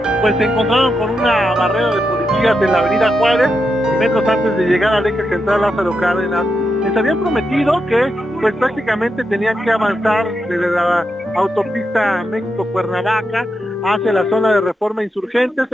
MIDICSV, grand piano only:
0, 0, Header, 1, 2, 480
1, 0, Start_track
1, 0, Tempo, 757576
1, 34, Time_signature, 6, 3, 24, 8
1, 1953, Tempo, 797872
1, 2913, Tempo, 829876
1, 3393, Tempo, 882353
1, 3873, Tempo, 913242
1, 5793, Tempo, 791557
1, 7713, Tempo, 755668
1, 8650, End_track
2, 0, Start_track
2, 0, Title_t, "Grand piano"
2, 0, Program_c, 0, 0
2, 0, Control_c, 0, 64, 127
2, 27, Note_on_c, 0, 91, 125
2, 34, Note_on_c, 0, 79, 107
2, 41, Note_on_c, 0, 34, 86
2, 44, Control_c, 0, 64, 0
2, 134, Control_c, 0, 64, 127
2, 157, Note_on_c, 0, 41, 62
2, 260, Note_off_c, 0, 79, 0
2, 265, Note_on_c, 0, 89, 99
2, 274, Note_off_c, 0, 91, 0
2, 275, Note_on_c, 0, 77, 77
2, 282, Note_on_c, 0, 58, 56
2, 351, Note_off_c, 0, 41, 0
2, 397, Note_on_c, 0, 62, 62
2, 474, Note_off_c, 0, 58, 0
2, 521, Note_on_c, 0, 65, 62
2, 591, Note_off_c, 0, 62, 0
2, 647, Note_on_c, 0, 70, 74
2, 713, Note_off_c, 0, 65, 0
2, 733, Note_off_c, 0, 77, 0
2, 742, Note_off_c, 0, 34, 0
2, 746, Note_on_c, 0, 86, 108
2, 754, Note_off_c, 0, 89, 0
2, 757, Note_on_c, 0, 74, 84
2, 763, Note_off_c, 0, 70, 0
2, 765, Note_on_c, 0, 34, 76
2, 769, Control_c, 0, 64, 0
2, 871, Control_c, 0, 64, 127
2, 881, Note_on_c, 0, 46, 58
2, 980, Note_off_c, 0, 74, 0
2, 987, Note_on_c, 0, 87, 117
2, 991, Note_off_c, 0, 86, 0
2, 993, Note_on_c, 0, 75, 84
2, 1001, Note_on_c, 0, 58, 67
2, 1070, Note_off_c, 0, 46, 0
2, 1120, Note_on_c, 0, 62, 57
2, 1190, Note_off_c, 0, 58, 0
2, 1215, Note_on_c, 0, 86, 122
2, 1217, Note_off_c, 0, 75, 0
2, 1220, Note_on_c, 0, 74, 83
2, 1229, Note_on_c, 0, 67, 69
2, 1231, Note_off_c, 0, 87, 0
2, 1309, Note_off_c, 0, 62, 0
2, 1357, Note_on_c, 0, 70, 67
2, 1423, Note_off_c, 0, 67, 0
2, 1448, Note_off_c, 0, 74, 0
2, 1448, Note_on_c, 0, 84, 117
2, 1455, Note_off_c, 0, 34, 0
2, 1457, Note_on_c, 0, 72, 92
2, 1461, Note_on_c, 0, 36, 82
2, 1463, Note_off_c, 0, 86, 0
2, 1475, Note_off_c, 0, 70, 0
2, 1483, Control_c, 0, 64, 0
2, 1583, Note_on_c, 0, 43, 57
2, 1587, Control_c, 0, 64, 127
2, 1686, Note_off_c, 0, 72, 0
2, 1694, Note_on_c, 0, 79, 111
2, 1698, Note_off_c, 0, 84, 0
2, 1703, Note_on_c, 0, 67, 84
2, 1709, Note_on_c, 0, 55, 66
2, 1779, Note_off_c, 0, 43, 0
2, 1821, Note_on_c, 0, 60, 54
2, 1904, Note_off_c, 0, 55, 0
2, 1946, Note_on_c, 0, 63, 64
2, 2019, Note_off_c, 0, 60, 0
2, 2063, Note_on_c, 0, 60, 64
2, 2139, Note_off_c, 0, 63, 0
2, 2162, Note_off_c, 0, 67, 0
2, 2163, Note_off_c, 0, 36, 0
2, 2164, Note_on_c, 0, 81, 102
2, 2165, Note_on_c, 0, 69, 78
2, 2176, Note_on_c, 0, 36, 71
2, 2182, Note_off_c, 0, 79, 0
2, 2186, Note_off_c, 0, 60, 0
2, 2203, Control_c, 0, 64, 0
2, 2299, Control_c, 0, 64, 127
2, 2302, Note_on_c, 0, 48, 56
2, 2400, Note_off_c, 0, 69, 0
2, 2409, Note_on_c, 0, 82, 107
2, 2416, Note_on_c, 0, 70, 78
2, 2417, Note_off_c, 0, 81, 0
2, 2422, Note_on_c, 0, 51, 62
2, 2499, Note_off_c, 0, 48, 0
2, 2551, Note_on_c, 0, 57, 53
2, 2619, Note_off_c, 0, 51, 0
2, 2647, Note_off_c, 0, 70, 0
2, 2656, Note_on_c, 0, 81, 108
2, 2661, Note_off_c, 0, 82, 0
2, 2664, Note_on_c, 0, 69, 83
2, 2671, Note_on_c, 0, 63, 68
2, 2743, Note_off_c, 0, 57, 0
2, 2792, Note_on_c, 0, 57, 61
2, 2864, Note_off_c, 0, 63, 0
2, 2884, Note_off_c, 0, 36, 0
2, 2909, Note_on_c, 0, 37, 78
2, 2913, Note_off_c, 0, 57, 0
2, 2925, Control_c, 0, 64, 0
2, 3029, Note_on_c, 0, 49, 50
2, 3035, Control_c, 0, 64, 127
2, 3153, Note_on_c, 0, 55, 57
2, 3221, Note_off_c, 0, 49, 0
2, 3271, Note_on_c, 0, 57, 56
2, 3346, Note_off_c, 0, 55, 0
2, 3367, Note_off_c, 0, 69, 0
2, 3381, Note_on_c, 0, 85, 94
2, 3387, Note_off_c, 0, 81, 0
2, 3390, Note_on_c, 0, 73, 72
2, 3395, Note_on_c, 0, 64, 55
2, 3464, Note_off_c, 0, 57, 0
2, 3510, Note_on_c, 0, 57, 57
2, 3583, Note_off_c, 0, 64, 0
2, 3612, Note_off_c, 0, 73, 0
2, 3613, Note_on_c, 0, 83, 96
2, 3620, Note_on_c, 0, 71, 72
2, 3625, Note_off_c, 0, 85, 0
2, 3625, Note_on_c, 0, 55, 51
2, 3702, Note_off_c, 0, 57, 0
2, 3743, Note_on_c, 0, 49, 48
2, 3822, Note_off_c, 0, 55, 0
2, 3851, Note_off_c, 0, 71, 0
2, 3855, Note_on_c, 0, 81, 85
2, 3863, Note_on_c, 0, 69, 75
2, 3864, Note_off_c, 0, 83, 0
2, 3870, Note_on_c, 0, 55, 54
2, 3940, Note_off_c, 0, 49, 0
2, 3983, Note_on_c, 0, 57, 54
2, 4061, Note_off_c, 0, 55, 0
2, 4089, Note_off_c, 0, 69, 0
2, 4098, Note_on_c, 0, 79, 86
2, 4102, Note_off_c, 0, 81, 0
2, 4103, Note_on_c, 0, 67, 68
2, 4111, Note_on_c, 0, 64, 54
2, 4178, Note_off_c, 0, 57, 0
2, 4231, Note_on_c, 0, 57, 51
2, 4302, Note_off_c, 0, 64, 0
2, 4327, Note_off_c, 0, 37, 0
2, 4329, Note_off_c, 0, 67, 0
2, 4329, Note_on_c, 0, 78, 97
2, 4336, Note_on_c, 0, 66, 69
2, 4343, Note_off_c, 0, 79, 0
2, 4345, Note_on_c, 0, 38, 70
2, 4350, Note_off_c, 0, 57, 0
2, 4362, Control_c, 0, 64, 0
2, 4447, Control_c, 0, 64, 127
2, 4464, Note_on_c, 0, 45, 45
2, 4582, Note_on_c, 0, 54, 50
2, 4659, Note_off_c, 0, 45, 0
2, 4705, Note_on_c, 0, 57, 47
2, 4778, Note_off_c, 0, 54, 0
2, 4830, Note_on_c, 0, 62, 49
2, 4899, Note_off_c, 0, 57, 0
2, 4942, Note_on_c, 0, 57, 54
2, 5019, Note_off_c, 0, 62, 0
2, 5063, Note_on_c, 0, 54, 41
2, 5134, Note_off_c, 0, 57, 0
2, 5183, Note_on_c, 0, 45, 43
2, 5257, Note_off_c, 0, 54, 0
2, 5304, Note_on_c, 0, 54, 51
2, 5381, Note_off_c, 0, 45, 0
2, 5428, Note_on_c, 0, 57, 43
2, 5506, Note_off_c, 0, 54, 0
2, 5531, Note_off_c, 0, 66, 0
2, 5548, Note_off_c, 0, 78, 0
2, 5555, Note_on_c, 0, 62, 49
2, 5630, Note_off_c, 0, 57, 0
2, 5681, Note_on_c, 0, 57, 49
2, 5747, Note_off_c, 0, 62, 0
2, 5769, Note_off_c, 0, 38, 0
2, 5788, Note_on_c, 0, 43, 60
2, 5793, Note_off_c, 0, 57, 0
2, 5803, Control_c, 0, 64, 0
2, 5930, Control_c, 0, 64, 127
2, 6043, Note_on_c, 0, 55, 40
2, 6288, Note_on_c, 0, 58, 38
2, 6288, Note_on_c, 0, 62, 42
2, 6429, Note_off_c, 0, 55, 0
2, 6498, Note_off_c, 0, 43, 0
2, 6501, Note_off_c, 0, 62, 0
2, 6502, Note_off_c, 0, 58, 0
2, 6530, Note_on_c, 0, 45, 56
2, 6532, Control_c, 0, 64, 0
2, 6632, Control_c, 0, 64, 127
2, 6768, Note_on_c, 0, 57, 45
2, 6994, Note_off_c, 0, 57, 0
2, 7003, Note_on_c, 0, 57, 43
2, 7008, Note_on_c, 0, 62, 47
2, 7214, Note_off_c, 0, 57, 0
2, 7217, Note_off_c, 0, 45, 0
2, 7217, Note_off_c, 0, 62, 0
2, 7237, Note_on_c, 0, 46, 57
2, 7248, Control_c, 0, 64, 0
2, 7335, Control_c, 0, 64, 127
2, 7482, Note_on_c, 0, 55, 44
2, 7722, Note_on_c, 0, 58, 39
2, 7866, Note_off_c, 0, 55, 0
2, 7976, Note_on_c, 0, 55, 42
2, 8113, Note_off_c, 0, 58, 0
2, 8225, Note_on_c, 0, 62, 48
2, 8356, Note_off_c, 0, 55, 0
2, 8464, Note_on_c, 0, 58, 41
2, 8590, Note_off_c, 0, 62, 0
2, 8648, Note_off_c, 0, 46, 0
2, 8650, Note_off_c, 0, 58, 0
2, 8650, End_track
0, 0, End_of_file